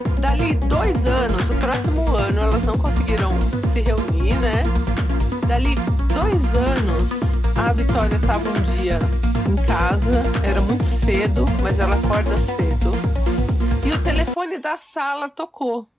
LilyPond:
<<
  \new Staff \with { instrumentName = "Synth arpeggio sound" } { \time 4/4 \key bes \minor \tempo 4 = 134 bes16 des'16 bes16 bes16 bes16 des'16 bes16 ces'16 bes16 des'16 bes16 bes16 bes16 des'16 bes16 ces'16 | bes16 bes16 bes16 bes16 bes16 des'16 bes16 ces'16 bes16 bes16 bes16 bes16 bes16 des'16 bes16 ces'16 | bes16 bes16 bes16 bes16 bes16 des'16 bes16 ces'16 bes16 bes16 bes16 bes16 bes16 des'16 bes16 ces'16 | bes16 bes16 bes16 bes16 bes16 des'16 bes16 ces'16 bes16 bes16 bes16 bes16 bes16 des'16 bes16 ces'16 |
bes16 bes16 bes16 bes16 bes16 des'16 bes16 ces'16 bes16 bes16 e'16 bes16 e'16 bes16 bes16 bes16 | bes16 bes16 bes16 bes16 bes16 des'16 bes16 ces'16 bes16 bes16 bes16 bes16 bes16 des'16 bes16 ces'16 | bes16 bes16 bes16 bes16 bes16 des'16 bes16 ces'16 bes16 bes16 bes16 bes16 bes16 des'16 bes16 ces'16 | bes16 bes16 bes16 bes16 bes16 des'16 bes16 ces'16 bes16 bes16 bes16 bes16 bes16 des'16 bes16 ces'16 | }
  \new Staff \with { instrumentName = "Synth stab" } { \time 4/4 \key bes \minor <f bes f'>16 r8 <f bes f'>16 r8 <f bes f'>16 r8 <f bes f'>8 <f bes f'>8 <f bes f'>16 r8 | <f bes f'>16 r8 <f bes f'>16 r8 <f bes f'>16 r8 <f bes f'>8 <f bes f'>8 <f bes f'>16 r8 | <f bes f'>16 r8 <f bes f'>16 r8 <f bes f'>16 r8 <f bes f'>8 <f bes f'>8 <f bes f'>16 r8 | <f bes f'>16 r8 <f bes f'>16 r8 <f bes f'>16 r8 <f bes f'>8 <f bes f'>8 <f bes f'>16 r8 |
<f bes f'>16 r8 <f bes f'>16 r8 <f bes f'>16 r8 <f bes f'>8 <f bes f'>8 <f bes f'>16 r8 | <f bes f'>16 r8 <f bes f'>16 r8 <f bes f'>16 r8 <f bes f'>8 <f bes f'>8 <f bes f'>16 r8 | <f bes f'>16 r8 <f bes f'>16 r8 <f bes f'>16 r8 <f bes f'>8 <f bes f'>8 <f bes f'>16 r8 | <f bes f'>16 r8 <f bes f'>16 r8 <f bes f'>16 r8 <f bes f'>8 <f bes f'>8 <f bes f'>16 r8 | }
  \new Staff \with { instrumentName = "Analog synth bass" } { \clef bass \time 4/4 \key bes \minor r8 bes,,16 r8 bes,,16 r16 bes,,16 r8. aes,,16 r16 f,,16 r8 | r8 bes,,16 r8 bes,,16 r16 bes,,16 r8 des,16 bes,,16 r8 bes,,16 r16 | r8 bes,,16 r8 bes,,16 r16 bes,,16 r8 des,16 bes,,16 r8 bes,,16 r16 | r8 bes,,16 r8 bes,,16 r16 bes,,16 r8 des,16 bes,,16 r8 bes,,16 r16 |
r8 bes,,16 r8 bes,,16 r16 bes,,16 r16 aes,,16 r4 r16 f,,16 | r8 bes,,16 r8 bes,,16 r16 bes,,16 r8 des,16 bes,,16 r8 bes,,16 r16 | r8 bes,,16 r8 bes,,16 r16 bes,,16 r8 des,16 bes,,16 r8 bes,,16 r16 | r8 bes,,16 r8 bes,,16 r16 bes,,16 r8 des,16 bes,,16 r8 bes,,16 r16 | }
  \new DrumStaff \with { instrumentName = "Drums" } \drummode { \time 4/4 <hh bd toml>16 hh16 hho16 <hh toml>16 <hh bd>16 hh16 <hho bd toml>16 hh16 <hh bd>16 <hh toml>16 hho16 hh16 <hc hh bd toml>16 hh16 <hc hho>16 <hc hh toml>16 | <cymc hh bd cymr toml>16 <hh cymr>16 <hho cymr>16 <hh cymr toml>16 <hh bd cymr>16 <hh cymr>16 <hho cymr toml>16 <hh cymr>16 <hh bd cymr>16 <hh cymr toml>16 <hho cymr>16 <hh cymr>16 <hc hh bd cymr toml>16 <hh cymr>16 <hho cymr>16 <hh cymr toml>16 | <hh bd cymr>16 <hh cymr>16 <hho cymr toml>16 <hh cymr>16 <hh bd cymr>16 <hh cymr toml>16 <hho bd cymr>16 <hh cymr>16 <hh bd cymr toml>16 <hh cymr>16 <hho cymr>16 <hh cymr toml>16 <hc hh bd cymr>16 <hh cymr>16 <hho cymr toml>16 <hh cymr>16 | <hh bd cymr>16 <hh cymr toml>16 <hho cymr>16 <hh cymr>16 <hh bd cymr toml>16 <hh cymr>16 <hho cymr>16 <hh cymr toml>16 <hh bd cymr>16 <hh cymr>16 <hho cymr toml>16 <hh cymr>16 <hc hh bd cymr>16 <hh cymr toml>16 <hho cymr>16 <hh cymr>16 |
<hh bd cymr toml>16 <hh cymr>16 <hho cymr>16 <hh cymr toml>16 <hh bd cymr>16 <hh cymr>16 <hho bd cymr toml>16 <hh cymr>16 <hh bd cymr>16 <hh cymr toml>16 <hho cymr>16 <hh cymr>16 <hc hh bd cymr toml>16 <hh cymr>16 <hho cymr>16 <hh cymr toml>16 | <hh bd cymr toml>16 <hh cymr>16 <hho cymr>16 <hh cymr toml>16 <hh bd cymr>16 <hh cymr>16 <hho cymr toml>16 <hh cymr>16 <hh bd cymr>16 <hh cymr toml>16 <hho cymr>16 <hh cymr>16 <hc hh bd cymr toml>16 <hh cymr>16 <hho cymr>16 <hh cymr toml>16 | <hh bd cymr>16 <hh cymr>16 <hho cymr toml>16 <hh cymr>16 <hh bd cymr>16 <hh cymr toml>16 <hho bd cymr>16 <hh cymr>16 <hh bd cymr toml>16 <hh cymr>16 <hho cymr>16 <hh cymr toml>16 <hc hh bd cymr>16 <hh cymr>16 <hho cymr toml>16 <hh cymr>16 | <hh bd cymr>16 <hh cymr toml>16 <hho cymr>16 <hh cymr>16 <hh bd cymr toml>16 <hh cymr>16 <hho cymr>16 <hh cymr toml>16 <hh bd cymr>16 <hh cymr>16 <hho cymr toml>16 <hh cymr>16 <hc hh bd cymr>16 <hh cymr toml>16 <hho cymr>16 <hh cymr>16 | }
>>